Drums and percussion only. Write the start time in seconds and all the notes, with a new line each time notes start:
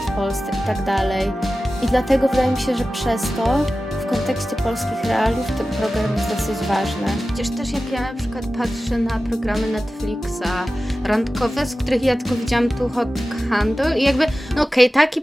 0.07 kick, closed hi-hat
0.30 closed hi-hat
0.52 snare, closed hi-hat
0.75 closed hi-hat
0.98 kick, closed hi-hat
1.20 closed hi-hat
1.42 snare, closed hi-hat
1.65 kick, open hi-hat
1.88 kick, closed hi-hat
2.11 closed hi-hat
2.33 snare, closed hi-hat
2.55 closed hi-hat
2.78 closed hi-hat
3.01 closed hi-hat
3.23 snare, closed hi-hat
3.46 kick, open hi-hat
3.68 kick, closed hi-hat
3.91 closed hi-hat
4.13 snare, closed hi-hat
4.36 closed hi-hat
4.58 kick, closed hi-hat
4.81 closed hi-hat
5.03 snare, closed hi-hat
5.26 kick, open hi-hat
5.49 kick, snare
5.71 snare
5.82 snare
5.94 snare
6.16 snare
6.28 snare
6.39 kick, snare
6.61 snare
6.73 snare
6.84 snare
7.07 snare
7.18 snare
7.29 kick, closed hi-hat
7.52 closed hi-hat
7.74 snare, closed hi-hat
7.97 closed hi-hat
8.19 kick, closed hi-hat
8.42 closed hi-hat
8.64 snare, closed hi-hat
8.87 kick, closed hi-hat
9.10 kick, closed hi-hat
9.32 closed hi-hat
9.55 snare, closed hi-hat
9.77 closed hi-hat
10.00 closed hi-hat
10.23 closed hi-hat
10.45 snare, closed hi-hat
10.67 kick, closed hi-hat
10.90 kick, closed hi-hat
11.13 closed hi-hat
11.35 snare, closed hi-hat
11.58 closed hi-hat
11.80 kick, closed hi-hat
12.03 closed hi-hat
12.25 snare, closed hi-hat
12.48 kick, closed hi-hat
12.71 kick, closed hi-hat
12.93 closed hi-hat
13.15 snare, closed hi-hat
13.38 closed hi-hat
13.61 kick, closed hi-hat
13.83 closed hi-hat
14.06 snare, closed hi-hat
14.28 kick, closed hi-hat
14.51 kick, closed hi-hat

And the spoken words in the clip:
w Polsce i tak dalej. I dlatego wydaje mi się, że przez to w kontekście polskich realiów ten program jest dosyć ważny. Przecież też jak ja na przykład patrzę na programy Netflixa randkowe, z których ja tylko widziałam tu Hot Handle i jakby, no okej, okay, taki